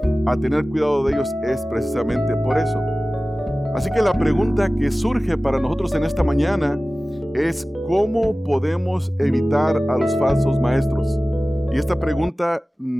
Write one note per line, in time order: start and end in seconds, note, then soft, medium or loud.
0.00 1.02 D2 medium
0.00 4.13 A3 soft
0.00 4.15 E4 soft
0.00 0.14 D#5 soft
0.05 1.76 F#4 soft
1.07 2.06 D#2 medium
1.13 1.43 E5 medium
1.48 2.09 C#5 medium
1.76 4.14 D4 soft
1.76 4.15 F#4 soft
1.76 2.61 G#4 soft
2.09 3.42 A1 medium
2.16 2.46 E5 medium
2.51 2.83 F#5 medium
2.62 2.93 G#4 soft
2.88 3.23 A4 soft
3.14 3.61 C#5 soft
3.39 3.82 D5 soft
3.47 3.78 C#2 medium
3.65 3.96 E5 soft
3.80 4.12 G#1 medium
3.91 4.26 F#5 medium
4.14 6.15 G1 medium
4.14 8.24 A3 soft
4.14 8.25 B3 soft
4.14 8.26 D4 soft
4.19 6.21 F4 medium
5.57 5.87 C#5 medium
5.92 6.44 D5 medium
6.18 8.20 D2 medium
6.18 8.24 C#4 soft
6.18 8.25 F4 soft
6.23 6.71 G4 soft
6.72 7.44 G4 soft
7.22 8.04 A4 soft
7.75 8.47 B4 medium
8.23 10.25 F#2 medium
9.22 12.29 C#3 soft
9.22 12.29 A3 medium
9.29 9.95 E4 medium
9.33 12.29 G#4 medium
9.67 9.97 D5 medium
9.96 12.29 E4 soft
9.96 12.29 F#4 soft
9.96 10.98 A4 soft
10.01 10.34 E5 loud
10.29 12.29 C#2 medium
10.99 11.52 A4 soft
11.33 11.98 B4 soft
11.68 12.21 C#5 medium
12.01 12.29 E5 soft